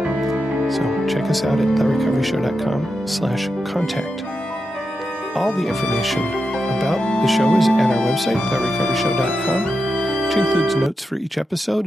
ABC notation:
X:1
M:6/8
L:1/16
Q:3/8=44
K:C
V:1 name="Violin"
A6 c6 | B4 c'2 _e'6 | d'2 c'2 g2 a4 g2 | d'4 e'2 g'6 |]
V:2 name="Violin"
A12 | B6 e2 d2 A2 | e12 | f6 e6 |]
V:3 name="Grand piano"
^C,, ^C, E G A e D,, A,, D F A d | G,, D, D G B d g b d B G D, | C,, G F G c G E G A G E e | B,,, F E F G F C,, E D E G E |]
V:4 name="Cello"
E2 ^C2 G,2 A,2 =C B, A,2 | G,4 C2 _E6 | D2 C2 G,2 A,4 G,2 | D4 E2 G6 |]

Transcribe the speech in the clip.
So check us out at therecoveryshow.com slash contact. All the information about the show is at our website, therecoveryshow.com, which includes notes for each episode.